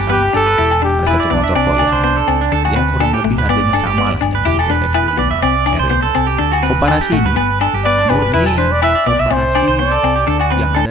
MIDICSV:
0, 0, Header, 1, 7, 480
1, 0, Start_track
1, 0, Key_signature, 1, "major"
1, 0, Tempo, 484653
1, 1532, Time_signature, 4, 2, 24, 8
1, 10752, End_track
2, 0, Start_track
2, 0, Title_t, "Trumpet"
2, 0, Program_c, 0, 56
2, 109, Note_on_c, 0, 67, 90
2, 324, Note_off_c, 0, 67, 0
2, 352, Note_on_c, 0, 69, 102
2, 789, Note_off_c, 0, 69, 0
2, 830, Note_on_c, 0, 67, 83
2, 1045, Note_off_c, 0, 67, 0
2, 1078, Note_on_c, 0, 64, 81
2, 1319, Note_on_c, 0, 62, 87
2, 1334, Note_off_c, 0, 64, 0
2, 2746, Note_off_c, 0, 62, 0
2, 7766, Note_on_c, 0, 74, 96
2, 8016, Note_on_c, 0, 71, 82
2, 8031, Note_off_c, 0, 74, 0
2, 8254, Note_off_c, 0, 71, 0
2, 8258, Note_on_c, 0, 71, 78
2, 8365, Note_off_c, 0, 71, 0
2, 8495, Note_on_c, 0, 72, 73
2, 8631, Note_on_c, 0, 74, 80
2, 8646, Note_off_c, 0, 72, 0
2, 8737, Note_off_c, 0, 74, 0
2, 8746, Note_on_c, 0, 76, 102
2, 8985, Note_on_c, 0, 74, 91
2, 9000, Note_off_c, 0, 76, 0
2, 9111, Note_on_c, 0, 76, 86
2, 9126, Note_off_c, 0, 74, 0
2, 9231, Note_on_c, 0, 72, 87
2, 9246, Note_off_c, 0, 76, 0
2, 9702, Note_off_c, 0, 72, 0
2, 9712, Note_on_c, 0, 74, 81
2, 10383, Note_off_c, 0, 74, 0
2, 10752, End_track
3, 0, Start_track
3, 0, Title_t, "Clean electric guitar"
3, 0, Program_c, 1, 27
3, 92, Note_on_c, 1, 71, 83
3, 213, Note_off_c, 1, 71, 0
3, 226, Note_on_c, 1, 67, 63
3, 451, Note_off_c, 1, 67, 0
3, 459, Note_on_c, 1, 71, 65
3, 566, Note_off_c, 1, 71, 0
3, 572, Note_on_c, 1, 67, 72
3, 693, Note_off_c, 1, 67, 0
3, 705, Note_on_c, 1, 69, 69
3, 809, Note_off_c, 1, 69, 0
3, 1061, Note_on_c, 1, 71, 74
3, 1178, Note_off_c, 1, 71, 0
3, 1186, Note_on_c, 1, 74, 70
3, 1283, Note_off_c, 1, 74, 0
3, 1295, Note_on_c, 1, 74, 68
3, 1415, Note_off_c, 1, 74, 0
3, 1423, Note_on_c, 1, 76, 56
3, 1528, Note_off_c, 1, 76, 0
3, 1539, Note_on_c, 1, 74, 76
3, 1764, Note_off_c, 1, 74, 0
3, 1777, Note_on_c, 1, 74, 69
3, 1897, Note_off_c, 1, 74, 0
3, 1906, Note_on_c, 1, 72, 68
3, 2006, Note_off_c, 1, 72, 0
3, 2018, Note_on_c, 1, 72, 75
3, 2137, Note_off_c, 1, 72, 0
3, 2147, Note_on_c, 1, 69, 71
3, 2372, Note_off_c, 1, 69, 0
3, 2388, Note_on_c, 1, 62, 69
3, 2491, Note_off_c, 1, 62, 0
3, 2498, Note_on_c, 1, 69, 80
3, 2617, Note_off_c, 1, 69, 0
3, 2622, Note_on_c, 1, 66, 62
3, 2728, Note_off_c, 1, 66, 0
3, 2733, Note_on_c, 1, 71, 61
3, 2961, Note_off_c, 1, 71, 0
3, 2974, Note_on_c, 1, 69, 79
3, 3095, Note_off_c, 1, 69, 0
3, 3108, Note_on_c, 1, 67, 68
3, 3212, Note_off_c, 1, 67, 0
3, 3351, Note_on_c, 1, 71, 58
3, 3453, Note_off_c, 1, 71, 0
3, 3467, Note_on_c, 1, 74, 78
3, 3689, Note_off_c, 1, 74, 0
3, 3706, Note_on_c, 1, 69, 69
3, 3821, Note_off_c, 1, 69, 0
3, 3829, Note_on_c, 1, 67, 74
3, 3932, Note_off_c, 1, 67, 0
3, 3941, Note_on_c, 1, 74, 83
3, 4058, Note_off_c, 1, 74, 0
3, 4307, Note_on_c, 1, 71, 63
3, 4411, Note_off_c, 1, 71, 0
3, 4418, Note_on_c, 1, 67, 86
3, 4537, Note_off_c, 1, 67, 0
3, 4550, Note_on_c, 1, 69, 63
3, 4652, Note_off_c, 1, 69, 0
3, 4664, Note_on_c, 1, 71, 61
3, 4887, Note_off_c, 1, 71, 0
3, 4903, Note_on_c, 1, 71, 82
3, 5020, Note_off_c, 1, 71, 0
3, 5032, Note_on_c, 1, 71, 72
3, 5133, Note_off_c, 1, 71, 0
3, 5137, Note_on_c, 1, 74, 63
3, 5252, Note_off_c, 1, 74, 0
3, 5256, Note_on_c, 1, 76, 57
3, 5365, Note_off_c, 1, 76, 0
3, 5372, Note_on_c, 1, 74, 83
3, 5597, Note_off_c, 1, 74, 0
3, 5609, Note_on_c, 1, 74, 68
3, 5732, Note_off_c, 1, 74, 0
3, 5737, Note_on_c, 1, 72, 72
3, 5830, Note_off_c, 1, 72, 0
3, 5841, Note_on_c, 1, 72, 79
3, 5963, Note_off_c, 1, 72, 0
3, 5967, Note_on_c, 1, 69, 74
3, 6201, Note_off_c, 1, 69, 0
3, 6207, Note_on_c, 1, 67, 67
3, 6320, Note_off_c, 1, 67, 0
3, 6325, Note_on_c, 1, 69, 70
3, 6449, Note_off_c, 1, 69, 0
3, 6452, Note_on_c, 1, 66, 62
3, 6563, Note_off_c, 1, 66, 0
3, 6567, Note_on_c, 1, 71, 70
3, 6797, Note_off_c, 1, 71, 0
3, 6816, Note_on_c, 1, 69, 72
3, 6935, Note_off_c, 1, 69, 0
3, 6943, Note_on_c, 1, 67, 62
3, 7048, Note_off_c, 1, 67, 0
3, 7061, Note_on_c, 1, 66, 69
3, 7178, Note_off_c, 1, 66, 0
3, 7187, Note_on_c, 1, 71, 61
3, 7286, Note_off_c, 1, 71, 0
3, 7298, Note_on_c, 1, 71, 82
3, 7523, Note_off_c, 1, 71, 0
3, 7535, Note_on_c, 1, 69, 71
3, 7654, Note_off_c, 1, 69, 0
3, 7670, Note_on_c, 1, 67, 65
3, 7771, Note_off_c, 1, 67, 0
3, 7779, Note_on_c, 1, 71, 73
3, 7897, Note_off_c, 1, 71, 0
3, 7906, Note_on_c, 1, 62, 69
3, 8131, Note_off_c, 1, 62, 0
3, 8142, Note_on_c, 1, 71, 64
3, 8247, Note_off_c, 1, 71, 0
3, 8256, Note_on_c, 1, 64, 81
3, 8375, Note_off_c, 1, 64, 0
3, 8385, Note_on_c, 1, 69, 65
3, 8489, Note_off_c, 1, 69, 0
3, 8497, Note_on_c, 1, 71, 67
3, 8722, Note_off_c, 1, 71, 0
3, 8739, Note_on_c, 1, 71, 82
3, 8857, Note_off_c, 1, 71, 0
3, 8865, Note_on_c, 1, 74, 69
3, 8964, Note_off_c, 1, 74, 0
3, 8976, Note_on_c, 1, 74, 63
3, 9095, Note_off_c, 1, 74, 0
3, 9104, Note_on_c, 1, 76, 60
3, 9208, Note_off_c, 1, 76, 0
3, 9456, Note_on_c, 1, 74, 69
3, 9575, Note_off_c, 1, 74, 0
3, 9583, Note_on_c, 1, 72, 76
3, 9682, Note_off_c, 1, 72, 0
3, 9694, Note_on_c, 1, 72, 74
3, 9814, Note_off_c, 1, 72, 0
3, 9819, Note_on_c, 1, 69, 74
3, 10048, Note_off_c, 1, 69, 0
3, 10059, Note_on_c, 1, 67, 62
3, 10165, Note_off_c, 1, 67, 0
3, 10169, Note_on_c, 1, 69, 76
3, 10292, Note_off_c, 1, 69, 0
3, 10296, Note_on_c, 1, 66, 65
3, 10404, Note_on_c, 1, 71, 69
3, 10405, Note_off_c, 1, 66, 0
3, 10636, Note_off_c, 1, 71, 0
3, 10642, Note_on_c, 1, 69, 81
3, 10752, Note_off_c, 1, 69, 0
3, 10752, End_track
4, 0, Start_track
4, 0, Title_t, "Clean electric guitar"
4, 0, Program_c, 2, 27
4, 97, Note_on_c, 2, 59, 64
4, 221, Note_off_c, 2, 59, 0
4, 329, Note_on_c, 2, 62, 68
4, 455, Note_off_c, 2, 62, 0
4, 577, Note_on_c, 2, 64, 76
4, 702, Note_off_c, 2, 64, 0
4, 811, Note_on_c, 2, 62, 73
4, 937, Note_off_c, 2, 62, 0
4, 1056, Note_on_c, 2, 64, 79
4, 1181, Note_off_c, 2, 64, 0
4, 1289, Note_on_c, 2, 59, 72
4, 1416, Note_off_c, 2, 59, 0
4, 1541, Note_on_c, 2, 60, 82
4, 1664, Note_off_c, 2, 60, 0
4, 2016, Note_on_c, 2, 59, 64
4, 2141, Note_off_c, 2, 59, 0
4, 2256, Note_on_c, 2, 60, 65
4, 2381, Note_off_c, 2, 60, 0
4, 2495, Note_on_c, 2, 62, 72
4, 2620, Note_off_c, 2, 62, 0
4, 2735, Note_on_c, 2, 60, 70
4, 2860, Note_off_c, 2, 60, 0
4, 2976, Note_on_c, 2, 62, 79
4, 3101, Note_off_c, 2, 62, 0
4, 3212, Note_on_c, 2, 57, 72
4, 3338, Note_off_c, 2, 57, 0
4, 3458, Note_on_c, 2, 59, 85
4, 3583, Note_off_c, 2, 59, 0
4, 3699, Note_on_c, 2, 62, 68
4, 3823, Note_off_c, 2, 62, 0
4, 3944, Note_on_c, 2, 59, 59
4, 4067, Note_off_c, 2, 59, 0
4, 4169, Note_on_c, 2, 62, 68
4, 4296, Note_off_c, 2, 62, 0
4, 4411, Note_on_c, 2, 64, 79
4, 4537, Note_off_c, 2, 64, 0
4, 4652, Note_on_c, 2, 62, 76
4, 4778, Note_off_c, 2, 62, 0
4, 4897, Note_on_c, 2, 64, 83
4, 5022, Note_off_c, 2, 64, 0
4, 5126, Note_on_c, 2, 59, 74
4, 5253, Note_off_c, 2, 59, 0
4, 5373, Note_on_c, 2, 60, 82
4, 5498, Note_off_c, 2, 60, 0
4, 5605, Note_on_c, 2, 62, 79
4, 5733, Note_off_c, 2, 62, 0
4, 5847, Note_on_c, 2, 59, 68
4, 5974, Note_off_c, 2, 59, 0
4, 6089, Note_on_c, 2, 60, 77
4, 6215, Note_off_c, 2, 60, 0
4, 6323, Note_on_c, 2, 62, 77
4, 6451, Note_off_c, 2, 62, 0
4, 6563, Note_on_c, 2, 60, 69
4, 6691, Note_off_c, 2, 60, 0
4, 6810, Note_on_c, 2, 62, 76
4, 6936, Note_off_c, 2, 62, 0
4, 7052, Note_on_c, 2, 57, 73
4, 7177, Note_off_c, 2, 57, 0
4, 7291, Note_on_c, 2, 59, 84
4, 7417, Note_off_c, 2, 59, 0
4, 7537, Note_on_c, 2, 62, 71
4, 7661, Note_off_c, 2, 62, 0
4, 7783, Note_on_c, 2, 59, 69
4, 7906, Note_off_c, 2, 59, 0
4, 8023, Note_on_c, 2, 62, 69
4, 8146, Note_off_c, 2, 62, 0
4, 8256, Note_on_c, 2, 64, 80
4, 8381, Note_off_c, 2, 64, 0
4, 8495, Note_on_c, 2, 62, 71
4, 8620, Note_off_c, 2, 62, 0
4, 8740, Note_on_c, 2, 64, 80
4, 8864, Note_off_c, 2, 64, 0
4, 8977, Note_on_c, 2, 59, 78
4, 9101, Note_off_c, 2, 59, 0
4, 9218, Note_on_c, 2, 60, 77
4, 9342, Note_off_c, 2, 60, 0
4, 9462, Note_on_c, 2, 62, 78
4, 9585, Note_off_c, 2, 62, 0
4, 9697, Note_on_c, 2, 59, 64
4, 9821, Note_off_c, 2, 59, 0
4, 9943, Note_on_c, 2, 60, 74
4, 10066, Note_off_c, 2, 60, 0
4, 10177, Note_on_c, 2, 62, 81
4, 10301, Note_off_c, 2, 62, 0
4, 10415, Note_on_c, 2, 60, 70
4, 10540, Note_off_c, 2, 60, 0
4, 10660, Note_on_c, 2, 62, 82
4, 10752, Note_off_c, 2, 62, 0
4, 10752, End_track
5, 0, Start_track
5, 0, Title_t, "Fingered electric bass"
5, 0, Program_c, 3, 33
5, 0, Note_on_c, 3, 31, 78
5, 268, Note_off_c, 3, 31, 0
5, 338, Note_on_c, 3, 31, 79
5, 530, Note_off_c, 3, 31, 0
5, 580, Note_on_c, 3, 28, 88
5, 1162, Note_off_c, 3, 28, 0
5, 1300, Note_on_c, 3, 35, 82
5, 1430, Note_off_c, 3, 35, 0
5, 1430, Note_on_c, 3, 28, 76
5, 1517, Note_off_c, 3, 28, 0
5, 1536, Note_on_c, 3, 36, 76
5, 1833, Note_off_c, 3, 36, 0
5, 1903, Note_on_c, 3, 36, 81
5, 2188, Note_off_c, 3, 36, 0
5, 2256, Note_on_c, 3, 37, 75
5, 2450, Note_off_c, 3, 37, 0
5, 2492, Note_on_c, 3, 38, 94
5, 3078, Note_off_c, 3, 38, 0
5, 3207, Note_on_c, 3, 33, 81
5, 3341, Note_off_c, 3, 33, 0
5, 3341, Note_on_c, 3, 38, 79
5, 3432, Note_off_c, 3, 38, 0
5, 3454, Note_on_c, 3, 31, 85
5, 3753, Note_off_c, 3, 31, 0
5, 3814, Note_on_c, 3, 31, 77
5, 4103, Note_off_c, 3, 31, 0
5, 4174, Note_on_c, 3, 31, 77
5, 4369, Note_off_c, 3, 31, 0
5, 4409, Note_on_c, 3, 28, 96
5, 4996, Note_off_c, 3, 28, 0
5, 5135, Note_on_c, 3, 35, 81
5, 5264, Note_off_c, 3, 35, 0
5, 5264, Note_on_c, 3, 28, 74
5, 5354, Note_off_c, 3, 28, 0
5, 5380, Note_on_c, 3, 36, 87
5, 5675, Note_off_c, 3, 36, 0
5, 5745, Note_on_c, 3, 36, 79
5, 6029, Note_off_c, 3, 36, 0
5, 6099, Note_on_c, 3, 36, 82
5, 6291, Note_off_c, 3, 36, 0
5, 6331, Note_on_c, 3, 38, 89
5, 6916, Note_off_c, 3, 38, 0
5, 7049, Note_on_c, 3, 33, 79
5, 7179, Note_off_c, 3, 33, 0
5, 7179, Note_on_c, 3, 38, 74
5, 7271, Note_off_c, 3, 38, 0
5, 7292, Note_on_c, 3, 31, 79
5, 7591, Note_off_c, 3, 31, 0
5, 7658, Note_on_c, 3, 31, 85
5, 7944, Note_off_c, 3, 31, 0
5, 8018, Note_on_c, 3, 31, 83
5, 8210, Note_off_c, 3, 31, 0
5, 8257, Note_on_c, 3, 28, 94
5, 8840, Note_off_c, 3, 28, 0
5, 8977, Note_on_c, 3, 35, 78
5, 9079, Note_off_c, 3, 35, 0
5, 9109, Note_on_c, 3, 35, 80
5, 9196, Note_off_c, 3, 35, 0
5, 9216, Note_on_c, 3, 36, 75
5, 9513, Note_off_c, 3, 36, 0
5, 9581, Note_on_c, 3, 36, 80
5, 9867, Note_off_c, 3, 36, 0
5, 9935, Note_on_c, 3, 36, 85
5, 10129, Note_off_c, 3, 36, 0
5, 10174, Note_on_c, 3, 38, 99
5, 10752, Note_off_c, 3, 38, 0
5, 10752, End_track
6, 0, Start_track
6, 0, Title_t, "Muted clean electric guitar strokes"
6, 820, Note_on_c, 9, 29, 68
6, 919, Note_off_c, 9, 29, 0
6, 1776, Note_on_c, 9, 29, 76
6, 1876, Note_off_c, 9, 29, 0
6, 3217, Note_on_c, 9, 29, 68
6, 3316, Note_off_c, 9, 29, 0
6, 4065, Note_on_c, 9, 29, 71
6, 4164, Note_off_c, 9, 29, 0
6, 9217, Note_on_c, 9, 29, 81
6, 9316, Note_off_c, 9, 29, 0
6, 10752, End_track
7, 0, Start_track
7, 0, Title_t, "Drums"
7, 339, Note_on_c, 9, 68, 58
7, 438, Note_off_c, 9, 68, 0
7, 708, Note_on_c, 9, 68, 59
7, 807, Note_off_c, 9, 68, 0
7, 1059, Note_on_c, 9, 68, 61
7, 1158, Note_off_c, 9, 68, 0
7, 1540, Note_on_c, 9, 68, 59
7, 1639, Note_off_c, 9, 68, 0
7, 1773, Note_on_c, 9, 68, 63
7, 1872, Note_off_c, 9, 68, 0
7, 2257, Note_on_c, 9, 68, 61
7, 2356, Note_off_c, 9, 68, 0
7, 2625, Note_on_c, 9, 68, 55
7, 2724, Note_off_c, 9, 68, 0
7, 2974, Note_on_c, 9, 68, 61
7, 3073, Note_off_c, 9, 68, 0
7, 3457, Note_on_c, 9, 68, 52
7, 3556, Note_off_c, 9, 68, 0
7, 3696, Note_on_c, 9, 68, 69
7, 3795, Note_off_c, 9, 68, 0
7, 4180, Note_on_c, 9, 68, 63
7, 4279, Note_off_c, 9, 68, 0
7, 4545, Note_on_c, 9, 68, 63
7, 4644, Note_off_c, 9, 68, 0
7, 4897, Note_on_c, 9, 68, 68
7, 4996, Note_off_c, 9, 68, 0
7, 5374, Note_on_c, 9, 68, 57
7, 5473, Note_off_c, 9, 68, 0
7, 5616, Note_on_c, 9, 68, 72
7, 5715, Note_off_c, 9, 68, 0
7, 6095, Note_on_c, 9, 68, 63
7, 6194, Note_off_c, 9, 68, 0
7, 6469, Note_on_c, 9, 68, 64
7, 6568, Note_off_c, 9, 68, 0
7, 6812, Note_on_c, 9, 68, 64
7, 6911, Note_off_c, 9, 68, 0
7, 7295, Note_on_c, 9, 68, 53
7, 7394, Note_off_c, 9, 68, 0
7, 7539, Note_on_c, 9, 68, 70
7, 7638, Note_off_c, 9, 68, 0
7, 8019, Note_on_c, 9, 68, 64
7, 8118, Note_off_c, 9, 68, 0
7, 8380, Note_on_c, 9, 68, 58
7, 8479, Note_off_c, 9, 68, 0
7, 8734, Note_on_c, 9, 68, 63
7, 8833, Note_off_c, 9, 68, 0
7, 9215, Note_on_c, 9, 68, 62
7, 9314, Note_off_c, 9, 68, 0
7, 9461, Note_on_c, 9, 68, 72
7, 9560, Note_off_c, 9, 68, 0
7, 9944, Note_on_c, 9, 68, 58
7, 10043, Note_off_c, 9, 68, 0
7, 10307, Note_on_c, 9, 68, 64
7, 10406, Note_off_c, 9, 68, 0
7, 10661, Note_on_c, 9, 68, 57
7, 10752, Note_off_c, 9, 68, 0
7, 10752, End_track
0, 0, End_of_file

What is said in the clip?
sama. Ada satu motor kok yang ya kurang lebih harganya sama lah dengan ZX25R ini. Komparasi ini murni komparasi yang ada